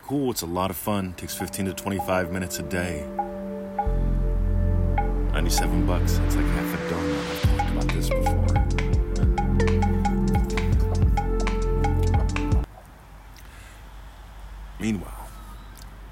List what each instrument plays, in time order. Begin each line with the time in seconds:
0.27 ambient pad G3 F4 A4, synth texture D5
1.40 low woodblock
1.99 low woodblock
3.19 low woodblock
3.78 low woodblock
3.86 detuned saw bass F1, ambient pad F3 D4, riser
4.98 low woodblock
5.58 low woodblock
5.64 ambient pad B4
7.44 detuned saw bass F1, ambient pad G3 F4 A4, synth texture A4, kick
7.59 closed hi-hat, low woodblock
7.81 closed hi-hat
7.89 finger snap
8.04 closed hi-hat
8.11 synth pluck C5
8.26 closed hi-hat, low woodblock
8.48 closed hi-hat
8.56 kick, low woodblock
8.71 closed hi-hat
8.78 finger snap
8.93 kick, closed hi-hat
9.16 closed hi-hat
9.23 kick
9.38 closed hi-hat, low woodblock
9.60 synth pluck A4, closed hi-hat
9.67 finger snap
9.82 closed hi-hat, low woodblock
10.05 closed hi-hat, low woodblock
10.28 closed hi-hat
10.35 kick, low woodblock
10.50 closed hi-hat
10.57 finger snap
10.72 kick, closed hi-hat
10.95 closed hi-hat
11.02 detuned saw bass F1, ambient pad F3 D4, kick
11.17 closed hi-hat, low woodblock
11.40 closed hi-hat
11.47 finger snap
11.62 closed hi-hat
11.84 closed hi-hat, low woodblock
12.07 closed hi-hat
12.14 kick, low woodblock
12.29 closed hi-hat
12.36 finger snap
12.52 kick, closed hi-hat